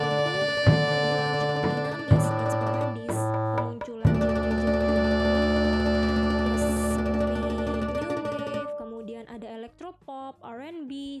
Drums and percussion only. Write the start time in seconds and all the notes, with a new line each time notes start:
0.20 darbuka ka
0.66 frame drum, darbuka dum
1.64 darbuka tek, frame drum
2.11 frame drum, darbuka dum
2.61 darbuka ka
3.09 darbuka tek, frame drum
3.34 darbuka ka
3.58 darbuka tek
3.81 darbuka ka
4.05 frame drum, darbuka dum